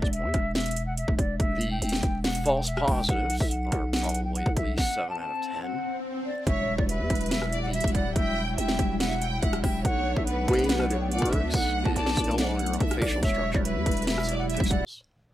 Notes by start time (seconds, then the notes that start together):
0.02 E1 D5, kick
0.13 E5, closed hi-hat
0.24 E2
0.34 E1, kick, cross-stick, closed hi-hat
0.55 E5, snare, closed hi-hat
0.60 closed hi-hat
0.66 closed hi-hat
0.71 closed hi-hat
0.76 closed hi-hat
0.87 F#5
0.97 E5, closed hi-hat
1.08 E1, kick
1.18 E1 D5, kick, closed hi-hat
1.39 E1 E5, kick, closed hi-hat
1.61 closed hi-hat
1.71 G5
1.82 E1 G5, closed hi-hat
1.89 snare, closed hi-hat
1.96 closed hi-hat
2.03 E1, kick, closed hi-hat
2.24 F#5, snare, closed hi-hat
2.35 closed hi-hat
2.46 closed hi-hat
2.56 G5
2.67 E5, closed hi-hat
2.77 cross-stick
2.88 E1 G5, kick, open hi-hat
3.09 B1 F#5, kick, closed hi-hat
3.30 closed hi-hat
3.40 B1 E5, kick
3.51 F#5, closed hi-hat
3.72 B1, kick, cross-stick, closed hi-hat
3.93 F#5, snare, closed hi-hat
3.99 closed hi-hat
4.04 closed hi-hat
4.09 closed hi-hat
4.14 closed hi-hat
4.25 G5
4.35 F#5, closed hi-hat
4.46 B1, kick
4.57 B1 E5, kick, closed hi-hat
4.78 F#5, kick, snare, swell
5.10 A5
5.20 A5
5.63 F#5
6.26 D5
6.47 E1 F#3 G3 E4 C#5 E5, kick, closed hi-hat, impact
6.78 E1 D5, kick
6.89 B4 E5, closed hi-hat
7.00 E2
7.10 E1, kick, closed hi-hat
7.15 closed hi-hat
7.21 closed hi-hat
7.26 closed hi-hat
7.31 E5, snare, closed hi-hat
7.42 cross-stick
7.53 D5, closed hi-hat
7.63 F#5
7.73 E5, closed hi-hat
7.81 E1, kick, closed hi-hat
7.88 closed hi-hat
7.95 D5 F#5, kick, closed hi-hat
8.05 D1
8.15 E1 E5 G5, kick, closed hi-hat
8.47 G5
8.58 E1 E5 G5, closed hi-hat
8.68 snare
8.79 E1, kick, closed hi-hat
9.00 E5 F#5, snare, closed hi-hat
9.22 G5, closed hi-hat
9.32 G5
9.43 E1 E5 F#5, kick, closed hi-hat
9.53 cross-stick, closed hi-hat
9.64 E1 E5 G5, kick, cross-stick, open hi-hat
9.84 B1 A3 B3 D4 C#5 F#5, kick, closed hi-hat
10.16 B1 E5, kick
10.27 B4 F#5, closed hi-hat
10.48 B1, kick, closed hi-hat
10.53 closed hi-hat
10.59 closed hi-hat
10.64 closed hi-hat
10.69 F#5, snare, closed hi-hat
10.80 cross-stick
10.91 C#5, closed hi-hat
11.01 G5
11.12 D5 F#5, closed hi-hat
11.19 B1, kick, closed hi-hat
11.26 closed hi-hat
11.32 E5, kick, closed hi-hat
11.43 D2
11.54 B1 F#5, kick, closed hi-hat
11.85 B1 A5, kick
11.96 B1 D5 A5, closed hi-hat
12.06 snare
12.17 B1, kick, closed hi-hat
12.24 closed hi-hat
12.31 closed hi-hat
12.38 D5 F#5, snare, closed hi-hat
12.59 F#5, closed hi-hat
12.66 closed hi-hat
12.73 closed hi-hat
12.80 B1 E5, kick, closed hi-hat
12.91 cross-stick, closed hi-hat
13.01 B1 D5, kick, cross-stick, open hi-hat
13.23 E1 F#3 G3 E4 C#5 E5, kick, closed hi-hat
13.54 E1 D5, kick
13.65 B4 E5, closed hi-hat
13.76 E2
13.86 E1, kick, closed hi-hat
13.91 closed hi-hat
13.97 closed hi-hat
14.02 closed hi-hat
14.07 E5, snare, closed hi-hat
14.18 cross-stick
14.29 D5, closed hi-hat
14.39 F#5
14.50 E5, closed hi-hat
14.57 E1, kick, closed hi-hat
14.64 closed hi-hat
14.71 D5 F#5, kick, closed hi-hat
14.81 D1